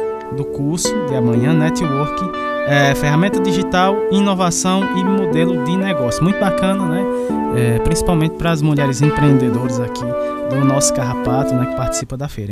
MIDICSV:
0, 0, Header, 1, 3, 480
1, 0, Start_track
1, 0, Tempo, 495868
1, 1300, Time_signature, 4, 2, 24, 8
1, 11632, End_track
2, 0, Start_track
2, 0, Title_t, "Analog synth lead"
2, 0, Program_c, 0, 81
2, 0, Note_on_c, 0, 69, 84
2, 542, Note_off_c, 0, 69, 0
2, 821, Note_on_c, 0, 71, 101
2, 1060, Note_on_c, 0, 69, 91
2, 1075, Note_off_c, 0, 71, 0
2, 1298, Note_on_c, 0, 71, 107
2, 1312, Note_off_c, 0, 69, 0
2, 1772, Note_off_c, 0, 71, 0
2, 1778, Note_on_c, 0, 74, 110
2, 2225, Note_off_c, 0, 74, 0
2, 2259, Note_on_c, 0, 74, 107
2, 2738, Note_on_c, 0, 71, 101
2, 2753, Note_off_c, 0, 74, 0
2, 3217, Note_off_c, 0, 71, 0
2, 3223, Note_on_c, 0, 69, 96
2, 3668, Note_off_c, 0, 69, 0
2, 3701, Note_on_c, 0, 69, 82
2, 4381, Note_off_c, 0, 69, 0
2, 4660, Note_on_c, 0, 71, 97
2, 4903, Note_on_c, 0, 69, 92
2, 4918, Note_off_c, 0, 71, 0
2, 5141, Note_on_c, 0, 71, 107
2, 5156, Note_off_c, 0, 69, 0
2, 5623, Note_on_c, 0, 74, 112
2, 5637, Note_off_c, 0, 71, 0
2, 6096, Note_off_c, 0, 74, 0
2, 6102, Note_on_c, 0, 74, 105
2, 6581, Note_on_c, 0, 71, 100
2, 6596, Note_off_c, 0, 74, 0
2, 7063, Note_on_c, 0, 69, 96
2, 7077, Note_off_c, 0, 71, 0
2, 7535, Note_off_c, 0, 69, 0
2, 7541, Note_on_c, 0, 69, 82
2, 8221, Note_off_c, 0, 69, 0
2, 8499, Note_on_c, 0, 71, 89
2, 8607, Note_off_c, 0, 71, 0
2, 8739, Note_on_c, 0, 69, 92
2, 9222, Note_on_c, 0, 71, 84
2, 9237, Note_off_c, 0, 69, 0
2, 9340, Note_on_c, 0, 72, 89
2, 9354, Note_off_c, 0, 71, 0
2, 9459, Note_on_c, 0, 71, 92
2, 9474, Note_off_c, 0, 72, 0
2, 9702, Note_on_c, 0, 74, 105
2, 9716, Note_off_c, 0, 71, 0
2, 10177, Note_off_c, 0, 74, 0
2, 10183, Note_on_c, 0, 74, 107
2, 10663, Note_on_c, 0, 71, 98
2, 10677, Note_off_c, 0, 74, 0
2, 10901, Note_on_c, 0, 76, 121
2, 10916, Note_off_c, 0, 71, 0
2, 11632, Note_off_c, 0, 76, 0
2, 11632, End_track
3, 0, Start_track
3, 0, Title_t, "FM electric piano"
3, 0, Program_c, 1, 5
3, 0, Note_on_c, 1, 57, 64
3, 0, Note_on_c, 1, 62, 61
3, 0, Note_on_c, 1, 66, 73
3, 791, Note_off_c, 1, 57, 0
3, 791, Note_off_c, 1, 62, 0
3, 791, Note_off_c, 1, 66, 0
3, 820, Note_on_c, 1, 57, 48
3, 820, Note_on_c, 1, 66, 53
3, 821, Note_on_c, 1, 62, 43
3, 1288, Note_off_c, 1, 66, 0
3, 1289, Note_off_c, 1, 62, 0
3, 1300, Note_off_c, 1, 57, 0
3, 1300, Note_on_c, 1, 59, 65
3, 1300, Note_on_c, 1, 62, 60
3, 1300, Note_on_c, 1, 66, 71
3, 3181, Note_off_c, 1, 59, 0
3, 3181, Note_off_c, 1, 66, 0
3, 3182, Note_off_c, 1, 62, 0
3, 3220, Note_on_c, 1, 60, 66
3, 3220, Note_on_c, 1, 64, 59
3, 3220, Note_on_c, 1, 69, 71
3, 5101, Note_off_c, 1, 60, 0
3, 5101, Note_off_c, 1, 64, 0
3, 5102, Note_off_c, 1, 69, 0
3, 5141, Note_on_c, 1, 59, 65
3, 5141, Note_on_c, 1, 64, 58
3, 5141, Note_on_c, 1, 67, 69
3, 7022, Note_off_c, 1, 59, 0
3, 7022, Note_off_c, 1, 64, 0
3, 7022, Note_off_c, 1, 67, 0
3, 7061, Note_on_c, 1, 57, 65
3, 7061, Note_on_c, 1, 62, 57
3, 7062, Note_on_c, 1, 66, 72
3, 8942, Note_off_c, 1, 57, 0
3, 8942, Note_off_c, 1, 62, 0
3, 8942, Note_off_c, 1, 66, 0
3, 8980, Note_on_c, 1, 59, 65
3, 8980, Note_on_c, 1, 62, 59
3, 8980, Note_on_c, 1, 66, 71
3, 10861, Note_off_c, 1, 62, 0
3, 10861, Note_off_c, 1, 66, 0
3, 10862, Note_off_c, 1, 59, 0
3, 10901, Note_on_c, 1, 64, 60
3, 10901, Note_on_c, 1, 69, 72
3, 10902, Note_on_c, 1, 60, 64
3, 11632, Note_off_c, 1, 60, 0
3, 11632, Note_off_c, 1, 64, 0
3, 11632, Note_off_c, 1, 69, 0
3, 11632, End_track
0, 0, End_of_file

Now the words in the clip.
do curso de amanhã, networking, é, ferramenta digital, inovação e modelo de negócio. Muito bacana, né? É, principalmente para as mulheres empreendedoras aqui do nosso carrapato, né, que participa da feira.